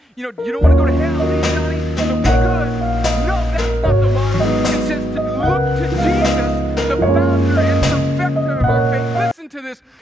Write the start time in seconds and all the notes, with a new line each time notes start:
0.38 A#4
0.61 D#2 F#3 A#3 C#4 C#5, brush sweep
0.67 F4 F#4
1.19 F#4 A#4 D#5
1.43 snare, hi-hat pedal
1.97 A#3 D#4 D#5, snare
2.24 A#1 C#5 F#5, brush sweep, snare
2.28 A#4
2.81 F5
3.04 D#5, snare, hi-hat pedal
3.58 A#4, snare
3.84 G#1 F#4 C#5, brush sweep
4.34 F#3 G#3
4.40 B3 F#4 D#5
4.44 D#4 B4
4.65 snare, hi-hat pedal
5.17 D#5
5.39 F5 F#5
5.44 C#2 A#4 B4, brush sweep
5.92 F3 G#3
5.98 B3 F5
6.03 D#4
6.21 D#5, snare, hi-hat pedal
6.77 A#4, snare
6.98 F#2 F3 G#3 C#5
7.04 A#3 F4 A#4, brush sweep
7.09 C#4
7.57 A#4 D#5
7.81 C#3, snare, hi-hat pedal
8.36 D#5
8.60 A#2 F#5, brush sweep
8.68 A#4 C#5
9.15 F5